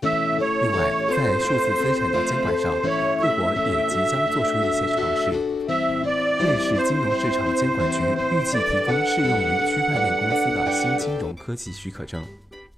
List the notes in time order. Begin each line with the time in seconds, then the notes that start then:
0.02 A2 E3 A3 C#4 E4 A4 E5
0.38 A3 C#4 E4 A4 C#5
0.73 A2 E3 A3 C#4 E4 A4
1.08 C4 F4 A4 C5
1.43 A3 C4 F4 A4
1.79 C4 F4 A4
2.13 F3 A3 C4 F4 A4
2.48 C4 F4 A4 C5
2.83 A2 E3 A3 C#4 E4 A4 C#5
3.20 A3 C#4 E4 A4 E5
3.55 A2 E3 A3 C#4 E4 A4
3.90 D4 F#4 A4
4.26 A3 D4 F#4 A4
4.61 D4 F#4 A4
4.96 D3 A3 D4 F#4 A4
5.32 D4 F#4 A4
5.68 E3 G3 C4 E4 C5 E5
6.02 C4 E4 C5
6.06 D5
6.39 E3 G3 C4 E4 C5
6.75 C4 E4 C5
7.10 G3 C4 E4 C5
7.45 C4 E4 C5
7.80 E3 G3 C4 E4 C5
8.16 C4 E4 C5
8.52 G3 D4 A4 B4 D5
8.88 D4 A4 B4 F#5
9.24 G3 D4 A4 B4
9.59 D4 A4 B4
9.92 G3 D4 D5 F5 F#5
9.96 A4 B4
10.30 D4 A4 B4 D5 F#5
10.66 G3 D4 A4 B4 D5 G5
11.01 D4 A4 B4